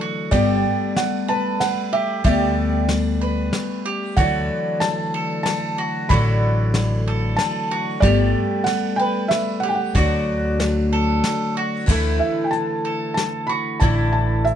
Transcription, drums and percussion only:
0.32 kick medium
0.32 ride soft
0.96 snare medium
0.96 ride soft
1.61 snare medium
1.61 ride soft
2.24 kick medium
2.24 ride soft
2.89 snare medium
2.89 ride soft
3.53 snare medium
3.53 ride soft
4.17 kick medium
4.17 ride soft
4.81 snare medium
4.81 ride soft
5.46 snare medium
5.46 ride soft
6.10 kick medium
6.10 ride soft
6.74 snare medium
6.74 ride soft
7.38 snare medium
7.38 ride medium
8.02 kick medium
8.02 ride soft
8.66 snare medium
8.66 ride soft
9.31 snare medium
9.31 ride soft
9.95 kick medium
9.95 ride soft
10.60 snare medium
10.60 ride soft
11.24 snare medium
11.24 ride soft
11.88 kick medium
11.88 crash medium
12.53 closed hi-hat soft
13.17 snare medium
13.17 closed hi-hat soft
13.81 kick medium
13.81 closed hi-hat soft
14.47 closed hi-hat soft

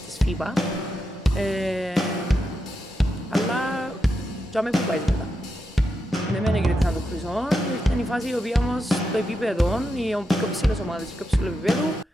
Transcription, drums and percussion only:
0.21 kick medium
0.56 snare loud
0.56 open hi-hat medium
1.26 kick loud
1.26 open hi-hat medium
1.96 snare loud
1.96 open hi-hat medium
2.31 kick medium
2.66 open hi-hat medium
3.00 kick medium
3.34 snare loud
3.34 open hi-hat medium
4.04 kick loud
4.04 open hi-hat medium
4.73 snare loud
4.73 open hi-hat medium
5.08 kick medium
5.44 open hi-hat medium
5.78 kick medium
6.13 snare medium
6.30 high tom medium
6.46 mid tom medium
6.65 floor tom medium
6.81 kick loud
6.81 open hi-hat medium
7.51 snare loud
7.51 open hi-hat medium
7.86 kick medium
8.21 open hi-hat medium
8.56 kick medium
8.90 snare loud
8.90 open hi-hat medium
9.59 kick loud
9.59 open hi-hat medium
10.30 snare loud
10.30 open hi-hat medium
10.64 kick medium
10.99 open hi-hat medium
11.33 kick medium
11.68 snare loud
11.68 open hi-hat medium

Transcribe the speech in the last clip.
της FIBA. Ε, αλλά για που πάεις μετά. Ναι, μεν κερδίσαν το χρυσό, ήρθε η φάση η οποία όμως το επίπεδο, οι πιο ψηλές ομάδες, πιο ψηλό επίπεδο,